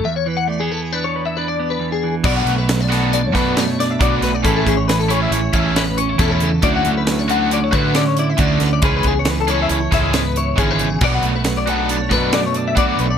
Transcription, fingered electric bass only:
\new Staff \with { instrumentName = "Fingered electric bass" } { \clef bass \time 5/4 \key b \dorian \tempo 4 = 137 r1 r4 | b,,8 b,,2 b,4. b,,8 b,,8 | a,,8 a,,4. a,,8 a,,4. e,4 | d,8 d,2 d4. d,8 d,8 |
cis,8 cis,4. cis,8 cis,4. gis,,4 | b,,8 b,,2 b,4. b,,8 b,,8 | }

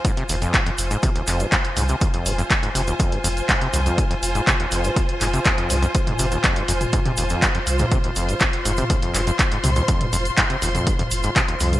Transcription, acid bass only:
\new Staff \with { instrumentName = "Acid bass" } { \clef bass \time 4/4 \key c \dorian \tempo 4 = 122 aes,16 c16 ees,16 f,16 aes,16 f,16 r16 aes,16 c16 ees,16 f,16 aes,16 f,16 r16 aes,16 c16 | ees,16 f,16 aes,16 f,16 r16 aes,16 c16 ees,16 f,16 aes,16 f,16 r16 aes,16 c16 ees,16 f,16 | aes,16 f,16 r16 aes,16 c16 ees,16 f,16 aes,16 f,16 r16 aes,16 c16 ees,16 f,16 aes,16 f,16 | r16 aes,16 c16 ees,16 f,16 aes,16 f,16 r16 aes,16 c16 ees,16 f,16 aes,16 f,16 r16 aes,16 |
c16 ees,16 f,16 aes,16 f,16 r16 aes,16 c16 ees,16 f,16 aes,16 f,16 r16 aes,16 c16 ees,16 | f,16 aes,16 f,16 r16 aes,16 c16 ees,16 f,16 aes,16 f,16 r16 aes,16 c16 ees,16 f,16 aes,16 | }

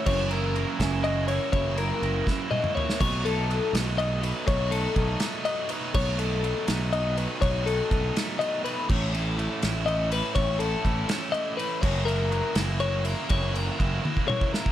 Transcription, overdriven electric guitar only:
\new Staff \with { instrumentName = "Overdriven electric guitar" } { \time 6/8 \key b \mixolydian \tempo 4. = 82 <fis, cis e ais e'>8 <e ais e'>8 <cis e ais e'>8 <e ais e'>8 <cis e ais e'>8 <e ais e'>8 | <fis, cis e ais e'>8 <e ais e'>8 <cis e ais e'>8 <e ais e'>8 <cis e ais e'>8 <e ais e'>8 | <b, fis a dis'>8 <fis a dis'>8 <b, fis a dis'>8 <fis a dis'>8 <b, fis a dis'>8 <fis a dis'>8 | <b, fis a dis'>8 <fis a dis'>8 <b, fis a dis'>8 <fis a dis'>8 <b, fis a dis'>8 <fis a dis'>8 |
<b, fis a dis'>8 <fis a dis'>8 <b, fis a dis'>8 <fis a dis'>8 <b, fis a dis'>8 <fis a dis'>8 | <b, fis a dis'>8 <fis a dis'>8 <b, fis a dis'>8 <fis a dis'>8 <b, fis a dis'>8 <fis a dis'>8 | <a, e a cis' e'>8 <a cis' e'>8 <e a cis' e'>8 <a cis' e'>8 <e a cis' e'>8 <a cis' e'>8 | <a, e a cis' e'>8 <a cis' e'>8 <e a cis' e'>8 <a cis' e'>8 <e a cis' e'>8 <a cis' e'>8 |
<fis, cis e ais e'>8 <e ais e'>8 <cis e ais e'>8 <e ais e'>8 <cis e ais e'>8 <e ais e'>8 | <fis, cis e ais e'>8 <e ais e'>8 <cis e ais e'>8 <e ais e'>8 <cis e ais e'>8 <e ais e'>8 | }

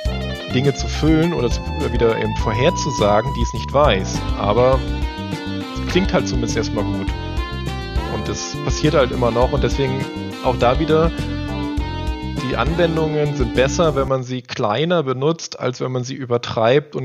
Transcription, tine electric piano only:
\new Staff \with { instrumentName = "Tine electric piano" } { \time 4/4 \key c \dorian \tempo 4 = 102 << { r1 | r2 r8 d''16 f''16 a''4 | r1 | r1 |
r1 | r1 | } \\ { <g c' f' a'>4. r4 <g c' f' c''>4 r8 | <a d' g' b'>4. r4 <a d' g' b'>4 r8 | <g c' f' bes'>4 <g c' f' bes'>4 <a d' g' b'>4 r8 <a d' g' b'>8 | <g c' f' a'>4 <g c' f' g'>8 <g c' f' a'>4. r8 <g c' f' g'>8 |
<g c' f' bes'>4 <g c' f' bes'>4 <a d' g' b'>4 r8 <a d' g' b'>8 | <g c' f' a'>4 <g c' f' a'>8 <g c' f' a'>4. r8 <g c' f' g'>8 | } >> }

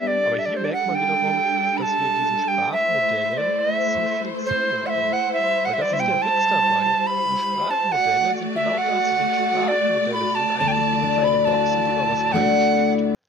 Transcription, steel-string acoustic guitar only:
\new Staff \with { instrumentName = "Steel-string acoustic guitar" } { \time 3/4 \key g \major \tempo 4 = 68 r2. | r2. | r2. | r2. |
d,8 d'8 fis'4 <a d' fis'>4 | }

